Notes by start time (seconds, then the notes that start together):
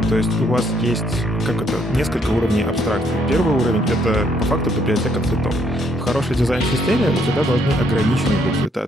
Already playing: A2 E3 A3 C#4 E4
0.03 A1, kick, closed hi-hat
0.30 closed hi-hat
0.58 A1, snare, closed hi-hat, tambourine
0.85 A1, closed hi-hat
1.12 A1, kick, closed hi-hat
1.40 closed hi-hat
1.67 A1, snare, closed hi-hat, tambourine
1.95 D#2, kick, closed hi-hat
2.20 E1 E2 B2 E3 G#3 B3 E4, kick, closed hi-hat
2.50 closed hi-hat
2.77 E1, snare, closed hi-hat, tambourine
3.04 E1, closed hi-hat
3.32 E1, kick, closed hi-hat
3.59 closed hi-hat
3.87 E1, snare, closed hi-hat, tambourine
4.14 E1, kick, closed hi-hat
4.42 E1, kick, closed hi-hat
4.69 closed hi-hat
4.96 E1, snare, closed hi-hat, tambourine
5.24 E1, kick, closed hi-hat
5.51 E1, kick, closed hi-hat
5.79 closed hi-hat
6.06 E1, snare, closed hi-hat, tambourine
6.34 E1, kick, closed hi-hat
6.60 F#1 F#2 C#3 F#3, kick, crash
6.88 F#1 F#2 C#3 A3, closed hi-hat
7.14 F#1 F#2 C#3 F#4, snare, closed hi-hat, tambourine
7.43 F#2 C#3 C#4, closed hi-hat
7.70 F#1 F#2 C#3 F#3, kick, closed hi-hat
7.98 F#1 F#2 C#3 A3, closed hi-hat
8.25 E2 F#2 C#3 C#4, kick, snare, closed hi-hat, tambourine
8.52 F#1 F#2 C#3 A3, closed hi-hat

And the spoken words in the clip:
То есть у вас есть, как это, несколько уровней абстракции. Первый уровень— это по факту библиотека цветов. В хорошей дизайн-системе у тебя должны ограничены быть цвета.